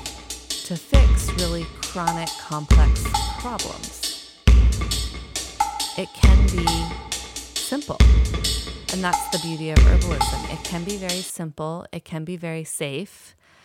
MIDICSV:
0, 0, Header, 1, 2, 480
1, 0, Start_track
1, 0, Tempo, 883652
1, 28, Time_signature, 4, 2, 24, 8
1, 6138, End_track
2, 0, Start_track
2, 0, Title_t, "Drums"
2, 31, Note_on_c, 9, 42, 81
2, 85, Note_off_c, 9, 42, 0
2, 164, Note_on_c, 9, 42, 49
2, 218, Note_off_c, 9, 42, 0
2, 273, Note_on_c, 9, 42, 71
2, 273, Note_on_c, 9, 54, 53
2, 327, Note_off_c, 9, 54, 0
2, 328, Note_off_c, 9, 42, 0
2, 412, Note_on_c, 9, 42, 35
2, 466, Note_off_c, 9, 42, 0
2, 512, Note_on_c, 9, 36, 96
2, 515, Note_on_c, 9, 42, 80
2, 517, Note_on_c, 9, 37, 103
2, 566, Note_off_c, 9, 36, 0
2, 569, Note_off_c, 9, 42, 0
2, 572, Note_off_c, 9, 37, 0
2, 650, Note_on_c, 9, 42, 53
2, 704, Note_off_c, 9, 42, 0
2, 751, Note_on_c, 9, 54, 69
2, 755, Note_on_c, 9, 42, 81
2, 806, Note_off_c, 9, 54, 0
2, 809, Note_off_c, 9, 42, 0
2, 993, Note_on_c, 9, 42, 89
2, 1048, Note_off_c, 9, 42, 0
2, 1126, Note_on_c, 9, 42, 58
2, 1127, Note_on_c, 9, 76, 68
2, 1180, Note_off_c, 9, 42, 0
2, 1181, Note_off_c, 9, 76, 0
2, 1232, Note_on_c, 9, 42, 59
2, 1232, Note_on_c, 9, 54, 49
2, 1286, Note_off_c, 9, 42, 0
2, 1286, Note_off_c, 9, 54, 0
2, 1368, Note_on_c, 9, 42, 35
2, 1422, Note_off_c, 9, 42, 0
2, 1470, Note_on_c, 9, 42, 84
2, 1471, Note_on_c, 9, 36, 108
2, 1478, Note_on_c, 9, 37, 103
2, 1524, Note_off_c, 9, 42, 0
2, 1525, Note_off_c, 9, 36, 0
2, 1532, Note_off_c, 9, 37, 0
2, 1608, Note_on_c, 9, 42, 58
2, 1662, Note_off_c, 9, 42, 0
2, 1707, Note_on_c, 9, 54, 62
2, 1707, Note_on_c, 9, 76, 67
2, 1714, Note_on_c, 9, 42, 57
2, 1761, Note_off_c, 9, 54, 0
2, 1761, Note_off_c, 9, 76, 0
2, 1768, Note_off_c, 9, 42, 0
2, 1847, Note_on_c, 9, 42, 31
2, 1902, Note_off_c, 9, 42, 0
2, 1952, Note_on_c, 9, 42, 88
2, 2006, Note_off_c, 9, 42, 0
2, 2083, Note_on_c, 9, 42, 53
2, 2138, Note_off_c, 9, 42, 0
2, 2188, Note_on_c, 9, 54, 53
2, 2191, Note_on_c, 9, 42, 73
2, 2242, Note_off_c, 9, 54, 0
2, 2245, Note_off_c, 9, 42, 0
2, 2431, Note_on_c, 9, 36, 111
2, 2431, Note_on_c, 9, 42, 82
2, 2433, Note_on_c, 9, 37, 100
2, 2485, Note_off_c, 9, 36, 0
2, 2485, Note_off_c, 9, 42, 0
2, 2488, Note_off_c, 9, 37, 0
2, 2565, Note_on_c, 9, 42, 56
2, 2620, Note_off_c, 9, 42, 0
2, 2667, Note_on_c, 9, 54, 76
2, 2672, Note_on_c, 9, 42, 81
2, 2722, Note_off_c, 9, 54, 0
2, 2727, Note_off_c, 9, 42, 0
2, 2909, Note_on_c, 9, 42, 102
2, 2964, Note_off_c, 9, 42, 0
2, 3043, Note_on_c, 9, 42, 57
2, 3044, Note_on_c, 9, 76, 72
2, 3097, Note_off_c, 9, 42, 0
2, 3098, Note_off_c, 9, 76, 0
2, 3149, Note_on_c, 9, 42, 62
2, 3149, Note_on_c, 9, 54, 55
2, 3203, Note_off_c, 9, 42, 0
2, 3204, Note_off_c, 9, 54, 0
2, 3385, Note_on_c, 9, 42, 89
2, 3387, Note_on_c, 9, 36, 121
2, 3393, Note_on_c, 9, 37, 116
2, 3440, Note_off_c, 9, 42, 0
2, 3441, Note_off_c, 9, 36, 0
2, 3448, Note_off_c, 9, 37, 0
2, 3521, Note_on_c, 9, 42, 62
2, 3575, Note_off_c, 9, 42, 0
2, 3623, Note_on_c, 9, 54, 72
2, 3623, Note_on_c, 9, 76, 67
2, 3629, Note_on_c, 9, 42, 60
2, 3678, Note_off_c, 9, 54, 0
2, 3678, Note_off_c, 9, 76, 0
2, 3683, Note_off_c, 9, 42, 0
2, 3867, Note_on_c, 9, 42, 91
2, 3921, Note_off_c, 9, 42, 0
2, 3998, Note_on_c, 9, 42, 53
2, 4053, Note_off_c, 9, 42, 0
2, 4106, Note_on_c, 9, 54, 54
2, 4107, Note_on_c, 9, 42, 75
2, 4160, Note_off_c, 9, 54, 0
2, 4161, Note_off_c, 9, 42, 0
2, 4246, Note_on_c, 9, 42, 35
2, 4300, Note_off_c, 9, 42, 0
2, 4347, Note_on_c, 9, 36, 113
2, 4348, Note_on_c, 9, 42, 91
2, 4351, Note_on_c, 9, 37, 103
2, 4402, Note_off_c, 9, 36, 0
2, 4402, Note_off_c, 9, 42, 0
2, 4405, Note_off_c, 9, 37, 0
2, 4482, Note_on_c, 9, 42, 56
2, 4536, Note_off_c, 9, 42, 0
2, 4586, Note_on_c, 9, 54, 74
2, 4589, Note_on_c, 9, 42, 90
2, 4640, Note_off_c, 9, 54, 0
2, 4644, Note_off_c, 9, 42, 0
2, 4827, Note_on_c, 9, 42, 104
2, 4881, Note_off_c, 9, 42, 0
2, 4959, Note_on_c, 9, 42, 60
2, 4961, Note_on_c, 9, 76, 73
2, 5013, Note_off_c, 9, 42, 0
2, 5015, Note_off_c, 9, 76, 0
2, 5065, Note_on_c, 9, 42, 61
2, 5065, Note_on_c, 9, 54, 57
2, 5119, Note_off_c, 9, 42, 0
2, 5120, Note_off_c, 9, 54, 0
2, 5304, Note_on_c, 9, 42, 83
2, 5306, Note_on_c, 9, 36, 118
2, 5312, Note_on_c, 9, 37, 116
2, 5358, Note_off_c, 9, 42, 0
2, 5360, Note_off_c, 9, 36, 0
2, 5366, Note_off_c, 9, 37, 0
2, 5440, Note_on_c, 9, 42, 61
2, 5494, Note_off_c, 9, 42, 0
2, 5544, Note_on_c, 9, 54, 65
2, 5544, Note_on_c, 9, 76, 68
2, 5548, Note_on_c, 9, 46, 43
2, 5598, Note_off_c, 9, 54, 0
2, 5598, Note_off_c, 9, 76, 0
2, 5603, Note_off_c, 9, 46, 0
2, 5785, Note_on_c, 9, 42, 87
2, 5839, Note_off_c, 9, 42, 0
2, 5918, Note_on_c, 9, 42, 54
2, 5972, Note_off_c, 9, 42, 0
2, 6025, Note_on_c, 9, 54, 52
2, 6026, Note_on_c, 9, 42, 80
2, 6080, Note_off_c, 9, 42, 0
2, 6080, Note_off_c, 9, 54, 0
2, 6138, End_track
0, 0, End_of_file